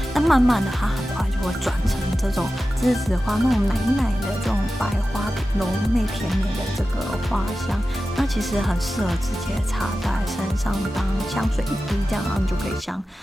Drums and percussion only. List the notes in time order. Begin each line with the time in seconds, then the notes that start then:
0.03 open hi-hat, ride, cabasa
0.15 closed hi-hat, cabasa
0.26 kick, clap, closed hi-hat, cabasa
0.38 closed hi-hat
0.50 open hi-hat, ride, cabasa
0.62 closed hi-hat, cabasa
0.73 kick, clap, closed hi-hat, cabasa
0.85 closed hi-hat, cabasa
0.97 open hi-hat, ride, cabasa
1.08 closed hi-hat, cabasa
1.20 kick, closed hi-hat, cabasa
1.31 closed hi-hat, cabasa
1.43 open hi-hat, ride, cabasa
1.55 closed hi-hat, cabasa, high woodblock
1.66 kick, clap, closed hi-hat, cabasa
1.78 closed hi-hat, cabasa
1.90 open hi-hat, ride, cabasa
2.01 closed hi-hat, cabasa
2.13 kick, closed hi-hat, cabasa
2.24 closed hi-hat, cabasa
2.36 open hi-hat, ride, cabasa
2.48 closed hi-hat, cabasa
2.59 kick, clap, closed hi-hat, cabasa
2.71 closed hi-hat, cabasa, high woodblock
2.83 open hi-hat, ride, cabasa
2.94 closed hi-hat, cabasa
3.06 kick, closed hi-hat, cabasa
3.17 closed hi-hat, cabasa
3.29 open hi-hat, ride, cabasa
3.41 closed hi-hat, cabasa, high woodblock
3.52 kick, clap, closed hi-hat, cabasa
3.64 closed hi-hat, cabasa
3.76 open hi-hat, ride, cabasa
3.87 closed hi-hat, cabasa
3.99 kick, clap, closed hi-hat, cabasa
4.10 closed hi-hat
4.22 open hi-hat, ride, cabasa
4.34 closed hi-hat, cabasa
4.45 kick, clap, closed hi-hat, cabasa
4.57 closed hi-hat, cabasa
4.69 open hi-hat, ride, cabasa
4.80 closed hi-hat, cabasa
4.92 kick, closed hi-hat, cabasa
5.04 closed hi-hat, cabasa
5.15 open hi-hat, ride, cabasa
5.27 closed hi-hat, cabasa, high woodblock
5.38 kick, clap, closed hi-hat, cabasa
5.50 closed hi-hat, cabasa
5.62 open hi-hat, ride, cabasa
5.73 closed hi-hat, cabasa
5.85 kick, closed hi-hat, cabasa
5.97 closed hi-hat, cabasa
6.08 clap, open hi-hat, ride, cabasa
6.20 closed hi-hat, cabasa
6.31 kick, clap, closed hi-hat, cabasa
6.43 closed hi-hat, cabasa, high woodblock
6.55 open hi-hat, ride, cabasa
6.66 closed hi-hat, cabasa
6.78 kick, closed hi-hat, cabasa
6.90 closed hi-hat, cabasa
7.01 open hi-hat, ride, cabasa
7.13 closed hi-hat, cabasa, high woodblock
7.24 kick, clap, closed hi-hat, cabasa
7.36 closed hi-hat, cabasa
7.48 open hi-hat, ride, cabasa
7.59 closed hi-hat, cabasa
7.71 kick, clap, closed hi-hat, cabasa
7.83 closed hi-hat
7.94 open hi-hat, ride, cabasa
8.06 closed hi-hat, cabasa
8.17 kick, clap, closed hi-hat, cabasa
8.29 closed hi-hat, cabasa
8.41 open hi-hat, ride, cabasa
8.52 closed hi-hat, cabasa
8.64 kick, closed hi-hat, cabasa
8.76 closed hi-hat, cabasa
8.87 open hi-hat, ride, cabasa
8.99 closed hi-hat, cabasa, high woodblock
9.10 kick, clap, closed hi-hat, cabasa
9.22 closed hi-hat, cabasa
9.34 open hi-hat, ride, cabasa
9.46 closed hi-hat, cabasa
9.57 kick, closed hi-hat, cabasa
9.69 closed hi-hat, cabasa
9.80 open hi-hat, ride, cabasa
9.92 closed hi-hat, cabasa
10.03 kick, clap, closed hi-hat, cabasa
10.15 closed hi-hat, cabasa, high woodblock
10.27 open hi-hat, ride, cabasa
10.39 closed hi-hat, cabasa
10.50 kick, closed hi-hat, cabasa
10.62 closed hi-hat, cabasa
10.73 open hi-hat, ride, cabasa
10.85 closed hi-hat, cabasa, high woodblock
10.96 kick, clap, closed hi-hat, cabasa
11.08 closed hi-hat, cabasa
11.20 open hi-hat, ride, cabasa
11.32 closed hi-hat, cabasa
11.43 kick, clap, closed hi-hat, cabasa
11.55 closed hi-hat
11.66 open hi-hat, ride, cabasa
11.78 closed hi-hat, cabasa
11.89 kick, clap, closed hi-hat, cabasa
12.01 closed hi-hat, cabasa
12.13 open hi-hat, ride, cabasa
12.25 closed hi-hat, cabasa
12.36 kick, closed hi-hat, cabasa
12.48 closed hi-hat, cabasa
12.59 open hi-hat, ride, cabasa
12.71 closed hi-hat, cabasa, high woodblock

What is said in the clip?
那慢慢的，它很快就会转成这种栀子花那种奶奶的这种白花甜浓媚甜美的这个花香。那其实很适合直接擦在身上当香水一滴，这样然后你就可以香